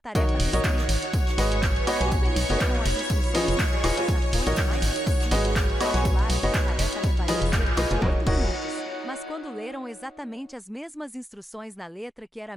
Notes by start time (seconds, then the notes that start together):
0.15 D#3 D#4 F#4 A#4 C#5 D#5 C#6, kick, closed hi-hat, tambourine
0.29 closed hi-hat
0.40 D#1 C#5, open hi-hat, ride
0.49 A#1 D#3 F#4 A#4 C#5 D#5 F#5
0.53 closed hi-hat
0.64 kick, snare, clap, closed hi-hat, tambourine
0.78 snare, closed hi-hat
0.89 G#1 F#4, open hi-hat, ride, tambourine
1.03 closed hi-hat
1.13 kick, closed hi-hat, tambourine
1.19 B4
1.27 snare, closed hi-hat
1.34 G#5
1.38 G#1 G#3 F#4 G#4 B4 D#5, snare, open hi-hat, ride, tambourine
1.52 closed hi-hat
1.63 kick, snare, clap, closed hi-hat, tambourine
1.76 closed hi-hat
1.87 B3 D#4 F#4 B4 C#5 D#5, open hi-hat, ride, tambourine, high woodblock
2.01 B1 B3 F#4 B4 C#5 G#5, snare, closed hi-hat
2.06 C#5
2.12 kick, closed hi-hat, tambourine
2.26 closed hi-hat
2.32 B5
2.36 B1, open hi-hat, ride, tambourine
2.50 F#1 B3 F#4 B4 C#5 D#5, open hi-hat
2.60 kick, snare, clap, closed hi-hat, tambourine
2.75 clap, closed hi-hat
2.85 F1 F4, snare, open hi-hat, ride, tambourine
2.99 closed hi-hat
3.10 kick, closed hi-hat, tambourine
3.15 D#5
3.24 closed hi-hat
3.35 F3 F4 G#4 B4 D#5, snare, open hi-hat, ride, tambourine
3.41 G#5
3.48 F1, closed hi-hat
3.59 kick, snare, clap, closed hi-hat, tambourine
3.73 closed hi-hat
3.84 D#1 F4 G#4 B4 D#5, snare, open hi-hat, ride, tambourine, high woodblock
3.97 F4 G#4 B4 G#5, closed hi-hat
4.08 D#4, kick, closed hi-hat, tambourine
4.22 closed hi-hat
4.33 D#1, open hi-hat, ride
4.43 C#5 F#5
4.47 A#1 D#3 F#4 A#4 C#5 D#5, closed hi-hat
4.56 kick, snare, clap, closed hi-hat, tambourine
4.71 snare, closed hi-hat
4.82 G#1 F#4, open hi-hat, ride, tambourine
4.96 closed hi-hat
5.07 kick, closed hi-hat, tambourine
5.20 snare, closed hi-hat
5.27 B4 G#5
5.31 G#1 G#3 F#4 G#4 B4 D#5, snare, open hi-hat, ride, tambourine
5.45 closed hi-hat
5.56 kick, snare, clap, closed hi-hat, tambourine
5.70 closed hi-hat
5.81 B3 D#4 F#4 B4 C#5 D#5, open hi-hat, ride, tambourine, high woodblock
5.94 B1 B3 F#4 B4 C#5 G#5, snare, closed hi-hat
6.05 kick, closed hi-hat, tambourine
6.19 closed hi-hat
6.25 C#5 B5
6.30 B1, open hi-hat, ride, tambourine
6.43 F#1 B3 F#4 B4 C#5 D#5, open hi-hat
6.54 kick, snare, clap, closed hi-hat, tambourine
6.68 clap, closed hi-hat
6.79 F1 F4, snare, open hi-hat, ride, tambourine
6.93 closed hi-hat
7.04 kick, closed hi-hat, tambourine
7.17 closed hi-hat
7.28 F3 F4 G#4 B4 D#5, snare, open hi-hat, ride, tambourine
7.35 D#5 G#5
7.42 F1, closed hi-hat
7.53 kick, snare, clap, closed hi-hat, tambourine
7.66 B1, closed hi-hat
7.77 B1 F4 G#4 B4 D#5, snare, open hi-hat, ride, tambourine, high woodblock
7.91 F1 F4 G#4 B4 G#5, closed hi-hat
8.02 D#1 D#4 F#4 A#4 C#5 D#5, kick, snare
8.10 C#5
8.18 F#5
8.27 D#1 F#4 A#4 C#5 D#5, kick, crash